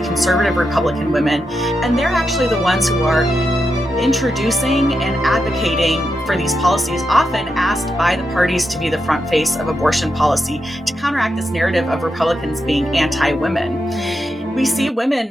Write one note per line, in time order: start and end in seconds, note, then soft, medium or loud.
0.00 1.50 D2 medium
0.00 1.50 D3 medium
0.00 0.17 A3 soft
0.00 0.17 D4 soft
0.00 1.21 F4 medium
0.00 1.20 F5 medium
0.17 0.32 F3 soft
0.17 0.32 F4 soft
0.33 0.46 A3 soft
0.33 0.46 D4 soft
0.46 0.61 F3 soft
0.46 0.61 F4 soft
0.61 0.76 A3 soft
0.61 0.76 D4 soft
0.76 0.91 F3 soft
0.76 0.91 F4 soft
0.90 1.04 A3 soft
0.90 1.04 D4 soft
1.05 1.20 F3 soft
1.05 1.20 F4 soft
1.20 1.35 A3 soft
1.20 1.35 D4 soft
1.35 1.48 F3 soft
1.35 1.50 F4 soft
1.49 2.65 A#1 medium
1.49 2.65 A#2 medium
1.49 2.65 F3 medium
1.49 2.05 D4 medium
1.49 1.92 A#4 medium
1.49 1.91 A#5 medium
1.95 2.01 D5 medium
1.95 2.10 D6 medium
2.09 2.69 E4 soft
2.09 2.53 E5 medium
2.09 2.54 E6 medium
2.53 3.14 D5 medium
2.53 3.13 D6 medium
2.69 3.86 B1 medium
2.69 3.86 B2 medium
2.69 3.87 G3 soft
2.69 3.88 F4 medium
3.13 3.28 F5 medium
3.13 3.28 F6 medium
3.28 3.73 E5 medium
3.28 3.73 E6 medium
3.72 3.80 D5 medium
3.72 3.87 D6 medium
3.88 6.27 C2 medium
3.88 6.27 C3 medium
3.88 6.23 G3 medium
3.88 6.23 E4 medium
3.88 4.32 A#4 medium
3.88 4.32 A#5 medium
4.33 4.48 C5 medium
4.33 4.47 C6 medium
4.47 4.91 D5 medium
4.47 4.92 D6 medium
4.92 5.52 C5 medium
4.92 5.50 C6 medium
5.52 5.67 E5 medium
5.52 5.67 E6 medium
5.66 6.11 D5 medium
5.66 6.12 D6 medium
6.12 6.27 C5 medium
6.12 6.27 C6 medium
6.26 6.87 D2 soft
6.26 6.86 D3 medium
6.26 6.86 C4 soft
6.26 6.86 F4 soft
6.26 6.71 A4 medium
6.26 6.72 A5 medium
6.72 6.88 A#4 soft
6.72 6.87 A#5 medium
6.87 7.48 C2 soft
6.87 7.48 C3 soft
6.87 7.47 C4 soft
6.87 6.96 F4 soft
6.87 7.32 C5 medium
6.87 7.31 C6 medium
7.18 7.47 E4 soft
7.32 7.39 A4 soft
7.32 7.38 A5 medium
7.48 8.07 A#1 soft
7.48 8.07 A#2 soft
7.48 8.08 A#3 soft
7.48 8.09 D4 soft
7.48 7.92 G4 soft
7.48 7.92 G5 medium
7.93 8.08 F4 soft
7.93 8.08 F5 soft
8.08 8.70 C2 soft
8.08 8.70 C3 soft
8.08 8.69 A#3 soft
8.08 8.69 C4 soft
8.08 8.53 E4 soft
8.08 8.54 E5 medium
8.55 8.61 E4 soft
8.55 8.69 E5 soft
8.70 10.95 F1 soft
8.70 10.95 F2 soft
8.70 10.91 A3 soft
8.70 10.91 C4 soft
8.70 10.50 F4 soft
8.70 10.50 F5 medium
11.14 12.30 F2 soft
11.14 11.56 A3 soft
11.14 12.30 F4 soft
11.14 12.31 A4 soft
11.14 14.89 C5 soft
11.60 11.74 A#3 soft
11.74 12.19 C4 medium
12.19 12.63 A#3 soft
12.34 13.54 C2 soft
12.34 13.50 E4 soft
12.34 13.50 G4 soft
12.34 12.91 G4 soft
12.64 12.70 C4 medium
12.80 12.94 D4 soft
12.94 13.09 C4 soft
12.94 13.54 E4 soft
13.09 13.24 D4 medium
13.24 13.30 C4 soft
13.39 13.54 A#3 soft
13.54 14.89 F2 soft
13.54 13.98 A3 medium
13.54 14.89 F4 soft
13.54 14.14 F4 soft
13.54 14.89 A4 soft
13.99 14.14 G3 soft
14.13 14.89 A3 medium
14.13 14.45 D4 soft
14.45 14.74 E4 soft
14.74 14.89 D4 soft